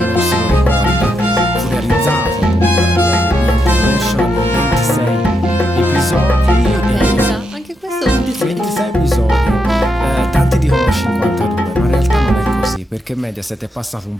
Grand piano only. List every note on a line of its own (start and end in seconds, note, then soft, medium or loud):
0.00 0.11 F3 medium
0.00 0.12 F4 medium
0.00 0.12 F5 loud
0.15 0.43 F3 loud
0.15 0.44 F4 loud
0.15 0.44 F5 loud
0.50 0.79 G#3 medium
0.50 0.79 G#4 medium
0.50 0.79 C5 medium
0.85 0.99 F3 medium
0.85 1.00 F4 medium
0.85 1.00 F5 loud
1.03 1.31 G#3 medium
1.03 1.32 G#4 medium
1.03 1.32 C5 medium
1.37 1.52 F3 medium
1.37 1.52 F4 loud
1.37 1.52 F5 medium
1.55 1.84 A#3 medium
1.55 1.84 A#4 medium
1.55 1.84 C5 medium
1.91 2.19 A#3 medium
1.91 2.20 A#4 medium
2.26 2.54 A#3 medium
2.26 2.55 A#4 medium
2.26 2.55 C5 medium
2.61 2.75 F3 medium
2.61 2.75 F4 medium
2.61 2.76 F5 medium
2.78 2.93 F3 medium
2.78 2.93 F4 loud
2.78 2.93 F5 medium
2.96 3.25 F3 medium
2.96 3.25 F4 medium
2.96 3.25 F5 medium
3.31 3.60 G#3 medium
3.31 3.60 G4 medium
3.31 3.60 G#4 medium
3.65 3.80 F3 medium
3.65 3.80 F4 medium
3.65 3.80 F5 medium
3.83 4.12 G#3 medium
3.83 4.12 G#4 medium
3.83 4.13 C5 medium
4.18 4.33 F3 medium
4.18 4.33 F4 medium
4.18 4.34 F5 medium
4.36 4.65 A#3 medium
4.36 4.65 A#4 medium
4.36 4.65 C5 medium
4.71 5.00 A#3 medium
4.71 5.00 A#4 medium
4.71 5.00 C5 medium
5.06 5.36 A#3 medium
5.06 5.36 A#4 medium
5.06 5.36 C5 medium
5.42 5.57 F3 medium
5.42 5.57 F4 medium
5.42 5.57 F5 medium
5.59 5.74 F3 medium
5.59 5.74 F4 medium
5.59 5.74 F5 medium
5.77 6.06 F3 loud
5.77 6.06 F4 loud
5.77 6.06 F5 loud
6.13 6.42 G#3 medium
6.13 6.42 G4 medium
6.13 6.42 C5 medium
6.48 6.62 F3 medium
6.48 6.62 F4 medium
6.48 6.63 F5 medium
6.66 6.94 G#3 medium
6.66 6.95 G#4 medium
6.66 6.95 C5 medium
7.01 7.12 C4 loud
7.01 7.12 F4 loud
7.01 7.12 A#4 loud
7.18 7.30 C4 loud
7.18 7.30 F4 loud
7.18 7.30 A#4 loud
8.05 8.17 C4 medium
8.05 8.17 F4 medium
8.05 8.17 A#4 medium
8.41 8.56 F3 medium
8.41 8.56 F4 medium
8.41 8.56 F5 medium
8.59 8.88 G#3 medium
8.59 8.88 G#4 medium
8.59 8.88 G#5 medium
8.94 9.23 F3 medium
8.94 9.23 F4 medium
8.94 9.23 F5 medium
9.29 9.58 G#3 medium
9.29 9.58 G#4 medium
9.29 9.59 G#5 medium
9.65 9.94 C4 medium
9.65 9.94 C5 medium
9.65 9.94 C6 medium
10.00 10.14 A#3 medium
10.00 10.14 A#4 medium
10.00 10.15 A#5 medium
10.18 10.32 C4 medium
10.18 10.32 C5 medium
10.18 10.32 C6 medium
10.35 10.64 F4 medium
10.35 10.64 F5 medium
10.35 10.64 F6 medium
10.71 11.00 A#3 medium
10.71 11.00 A#4 medium
10.71 11.00 A#5 medium
11.06 11.20 F4 medium
11.06 11.20 F5 medium
11.06 11.21 F6 medium
11.23 11.38 F3 medium
11.23 11.38 F4 medium
11.23 11.38 F5 medium
11.41 11.70 G#3 medium
11.41 11.70 G#4 medium
11.41 11.70 G#5 medium
11.76 12.05 F3 loud
11.76 12.05 F4 loud
11.76 12.05 F5 medium
12.10 12.40 G#3 medium
12.10 12.40 G#4 medium
12.10 12.40 G#5 medium
12.46 12.75 C4 medium
12.46 12.75 C5 medium
12.46 12.75 C6 medium